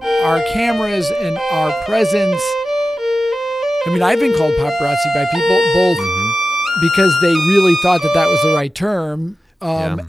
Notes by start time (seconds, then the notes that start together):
0.03 A#4 G5
0.37 F5
0.70 D#5
1.02 D5
1.36 C5 G5
1.69 F5
1.86 D#5
2.00 D5
2.33 C5
2.66 D5
2.99 A#4
3.32 C5
3.62 D5
3.81 C5
3.94 A#4
4.66 F5
5.35 A#4 A#5
6.00 D6
6.67 F6
7.35 D#6
8.01 D5 D6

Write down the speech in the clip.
our cameras and our presence i mean i've been called paparazzi by people both Mm-hmm. because they really thought that that was the right term um, Yeah.